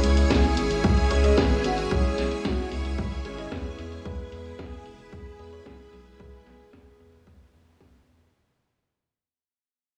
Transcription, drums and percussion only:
0.04 closed hi-hat
0.17 closed hi-hat
0.30 kick, snare, closed hi-hat
0.44 closed hi-hat
0.57 closed hi-hat
0.71 closed hi-hat
0.84 kick, closed hi-hat
0.97 closed hi-hat
1.11 closed hi-hat
1.24 closed hi-hat
1.37 kick, snare, closed hi-hat
1.51 closed hi-hat
1.64 closed hi-hat
1.78 closed hi-hat
1.91 kick, closed hi-hat
2.05 closed hi-hat
2.18 snare, closed hi-hat
2.31 closed hi-hat
2.45 kick, snare, closed hi-hat
2.58 closed hi-hat
2.72 closed hi-hat
2.85 closed hi-hat
2.98 kick, closed hi-hat
3.12 closed hi-hat
3.25 closed hi-hat
3.38 closed hi-hat
3.52 kick, snare, closed hi-hat
3.65 closed hi-hat
3.79 closed hi-hat
3.92 closed hi-hat
4.05 kick, closed hi-hat
4.19 closed hi-hat
4.32 closed hi-hat
4.46 closed hi-hat
4.59 kick, snare, closed hi-hat
4.72 closed hi-hat
4.86 closed hi-hat
4.99 closed hi-hat
5.13 kick, closed hi-hat
5.26 closed hi-hat
5.39 closed hi-hat
5.53 closed hi-hat
5.66 kick, snare, closed hi-hat
5.79 closed hi-hat
5.93 closed hi-hat
6.06 closed hi-hat
6.20 kick, closed hi-hat
6.33 closed hi-hat
6.47 snare, closed hi-hat
6.60 closed hi-hat
6.73 kick, snare, closed hi-hat
6.87 closed hi-hat
7.00 closed hi-hat
7.13 closed hi-hat
7.27 kick, closed hi-hat
7.40 closed hi-hat
7.54 closed hi-hat
7.67 closed hi-hat
7.81 kick, snare, closed hi-hat
7.94 closed hi-hat
8.07 closed hi-hat
8.21 closed hi-hat

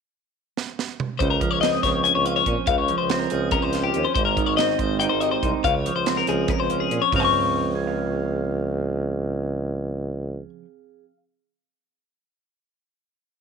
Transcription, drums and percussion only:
0.57 snare
0.79 snare
1.00 mid tom
1.20 kick, closed hi-hat
1.41 kick, closed hi-hat
1.63 snare, closed hi-hat
1.83 kick, snare, closed hi-hat
2.05 closed hi-hat
2.26 closed hi-hat
2.46 kick, closed hi-hat
2.67 kick, closed hi-hat
2.88 closed hi-hat
3.10 snare, closed hi-hat
3.30 closed hi-hat
3.51 kick, closed hi-hat
3.73 snare, closed hi-hat
3.94 closed hi-hat
4.15 kick, closed hi-hat
4.37 kick, closed hi-hat
4.58 snare, closed hi-hat
4.79 kick, closed hi-hat
5.01 closed hi-hat
5.21 closed hi-hat
5.43 kick, closed hi-hat
5.64 kick, closed hi-hat
5.86 closed hi-hat
6.06 snare, closed hi-hat
6.27 closed hi-hat
6.48 kick, closed hi-hat
6.70 closed hi-hat
6.91 closed hi-hat
7.12 kick, floor tom, open hi-hat

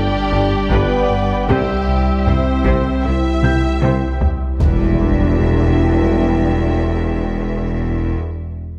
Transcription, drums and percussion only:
0.32 taiko low-mid
0.70 taiko
1.49 taiko
2.27 taiko low-mid
2.65 taiko
3.43 taiko mid
3.82 taiko mid
4.21 taiko low
4.60 taiko low

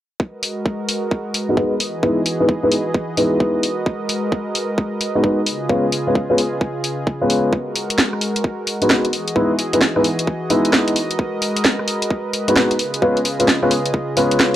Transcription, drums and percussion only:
0.20 kick
0.43 open hi-hat
0.66 kick
0.89 open hi-hat
1.11 kick
1.34 open hi-hat
1.57 kick
1.80 open hi-hat
2.03 kick
2.26 open hi-hat
2.49 kick
2.72 open hi-hat
2.95 kick
3.17 open hi-hat
3.40 kick
3.63 open hi-hat
3.86 kick
4.09 open hi-hat
4.32 kick
4.55 open hi-hat
4.78 kick
5.01 open hi-hat
5.24 kick
5.46 open hi-hat
5.69 kick
5.92 open hi-hat
6.15 kick
6.38 open hi-hat
6.61 kick
6.84 open hi-hat
7.07 kick
7.30 open hi-hat
7.53 kick
7.76 open hi-hat
7.90 closed hi-hat
7.98 kick, snare
8.13 cross-stick
8.21 open hi-hat
8.36 closed hi-hat
8.44 kick
8.67 open hi-hat
8.82 closed hi-hat
8.90 kick, snare
9.05 closed hi-hat
9.13 open hi-hat
9.28 closed hi-hat
9.36 kick
9.59 open hi-hat
9.73 closed hi-hat
9.81 kick, snare
9.96 cross-stick
10.04 open hi-hat
10.19 closed hi-hat
10.27 kick
10.50 open hi-hat
10.65 closed hi-hat
10.73 kick, snare
10.88 closed hi-hat
10.96 open hi-hat
11.11 closed hi-hat
11.19 kick
11.42 open hi-hat
11.57 closed hi-hat
11.65 kick, snare
11.79 cross-stick
11.88 open hi-hat
12.02 closed hi-hat
12.11 kick
12.34 open hi-hat
12.48 closed hi-hat
12.56 kick, snare
12.71 closed hi-hat
12.79 open hi-hat
12.94 closed hi-hat
13.02 kick
13.17 closed hi-hat
13.25 open hi-hat
13.40 closed hi-hat
13.48 kick, snare
13.63 cross-stick
13.71 cross-stick, open hi-hat
13.86 closed hi-hat
13.94 kick
14.17 open hi-hat
14.31 closed hi-hat
14.40 kick, snare

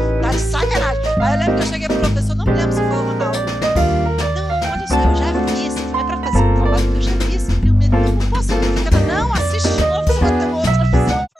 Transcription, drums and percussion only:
0.31 snare, hi-hat pedal
0.60 snare
0.74 snare, hi-hat pedal
1.03 snare
1.17 brush sweep, kick
1.61 snare, hi-hat pedal
1.89 snare
2.03 snare, hi-hat pedal
2.46 brush sweep, kick
3.33 hi-hat pedal
3.47 snare
3.62 snare
3.76 brush sweep, kick, crash
4.18 snare, hi-hat pedal
4.61 snare, hi-hat pedal
5.04 brush sweep, kick
5.47 snare, hi-hat pedal
5.76 snare
6.33 brush sweep, kick
6.77 snare, hi-hat pedal
7.06 snare
7.20 snare, hi-hat pedal
7.49 snare
7.63 brush sweep, kick
8.06 hi-hat pedal
8.20 snare
8.34 floor tom
8.49 snare
8.62 snare
8.76 snare
8.91 brush sweep, kick, snare, crash
9.35 kick, snare, hi-hat pedal
9.49 snare
9.64 snare
9.78 kick, snare, hi-hat pedal
10.06 kick, crash
10.21 brush sweep
10.64 kick, snare, hi-hat pedal
10.93 kick
11.07 kick, snare

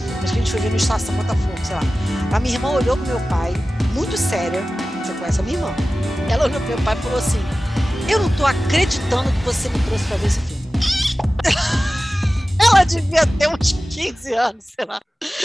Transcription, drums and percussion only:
0.08 open hi-hat
0.21 closed hi-hat
0.33 kick, closed hi-hat, ride
0.46 snare, closed hi-hat
0.57 finger snap, open hi-hat
0.71 closed hi-hat
0.82 kick, snare, closed hi-hat, ride
0.96 closed hi-hat
1.07 open hi-hat
1.21 closed hi-hat
1.32 kick, closed hi-hat, ride
1.57 finger snap, open hi-hat
1.71 closed hi-hat
1.81 kick, snare, closed hi-hat, ride
1.95 closed hi-hat
2.06 open hi-hat
2.20 closed hi-hat
2.31 kick, closed hi-hat, ride
2.45 snare, closed hi-hat
2.56 finger snap, open hi-hat
2.70 closed hi-hat
2.81 kick, snare, closed hi-hat, ride
2.94 closed hi-hat
3.05 open hi-hat
3.19 closed hi-hat
3.30 kick, closed hi-hat, ride
3.44 closed hi-hat
3.55 finger snap, kick, open hi-hat
3.69 closed hi-hat
3.80 kick, snare, closed hi-hat, ride
3.94 closed hi-hat
4.05 open hi-hat
4.18 closed hi-hat
4.29 closed hi-hat, ride
4.43 snare, closed hi-hat
4.54 finger snap, open hi-hat
4.68 closed hi-hat
4.79 snare, closed hi-hat, ride
4.93 closed hi-hat
5.04 open hi-hat
5.17 closed hi-hat
5.29 kick, closed hi-hat
5.53 open hi-hat
5.67 closed hi-hat
5.78 kick, snare, closed hi-hat
5.92 closed hi-hat
6.03 open hi-hat
6.17 closed hi-hat
6.28 kick, closed hi-hat
6.42 snare, closed hi-hat
6.53 open hi-hat
6.66 closed hi-hat
6.78 kick, snare, closed hi-hat
6.91 closed hi-hat
7.02 open hi-hat
7.16 closed hi-hat
7.27 kick, closed hi-hat
7.52 kick, open hi-hat
7.66 closed hi-hat
7.76 kick, snare, closed hi-hat
7.90 closed hi-hat
8.01 open hi-hat
8.15 closed hi-hat
8.26 kick, closed hi-hat
8.40 snare, closed hi-hat
8.51 open hi-hat
8.65 closed hi-hat
8.76 kick, snare, closed hi-hat
8.89 closed hi-hat
9.00 open hi-hat
9.14 closed hi-hat
9.25 kick, closed hi-hat
9.50 open hi-hat
9.64 closed hi-hat
9.75 kick, snare, closed hi-hat
9.89 closed hi-hat
10.00 open hi-hat
10.14 closed hi-hat
10.25 kick, closed hi-hat
10.38 snare, closed hi-hat
10.49 open hi-hat
10.63 closed hi-hat
10.74 kick, snare, closed hi-hat
10.88 closed hi-hat
10.99 open hi-hat
11.13 closed hi-hat
11.24 kick, closed hi-hat
11.49 kick, open hi-hat
11.63 closed hi-hat
11.73 kick, snare, closed hi-hat
11.87 closed hi-hat
11.98 open hi-hat
12.12 closed hi-hat
12.23 kick, closed hi-hat
12.37 snare, closed hi-hat
12.48 open hi-hat
12.62 closed hi-hat
12.73 kick, snare, closed hi-hat
12.86 closed hi-hat
12.97 open hi-hat
13.11 closed hi-hat
13.22 kick, snare
13.61 kick, crash

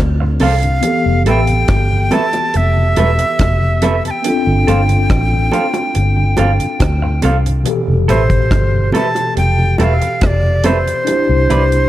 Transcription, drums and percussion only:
0.40 open hi-hat, low bongo
0.63 closed hi-hat
0.83 closed hi-hat
1.26 closed hi-hat
1.47 closed hi-hat
1.68 kick, cross-stick, closed hi-hat, high bongo
2.11 closed hi-hat, high bongo, low bongo
2.33 closed hi-hat, high bongo
2.54 closed hi-hat
2.96 closed hi-hat, high bongo
3.19 closed hi-hat
3.39 kick, cross-stick, closed hi-hat, high bongo
3.82 closed hi-hat, low bongo
4.05 closed hi-hat
4.24 closed hi-hat
4.68 closed hi-hat
4.89 closed hi-hat
5.10 kick, cross-stick, closed hi-hat, high bongo
5.51 closed hi-hat, high bongo, low bongo
5.74 closed hi-hat, high bongo
5.95 closed hi-hat
6.37 closed hi-hat, high bongo
6.60 closed hi-hat
6.80 kick, cross-stick, closed hi-hat, high bongo
7.22 closed hi-hat, low bongo
7.46 closed hi-hat
7.66 closed hi-hat
8.09 closed hi-hat
8.30 kick, closed hi-hat
8.51 kick, cross-stick, closed hi-hat, high bongo
8.92 closed hi-hat, high bongo, low bongo
9.15 closed hi-hat, high bongo
9.37 closed hi-hat
9.78 closed hi-hat, high bongo
10.02 closed hi-hat
10.21 kick, cross-stick, closed hi-hat, high bongo
10.64 closed hi-hat, low bongo
10.87 closed hi-hat
11.07 closed hi-hat
11.50 closed hi-hat
11.72 closed hi-hat

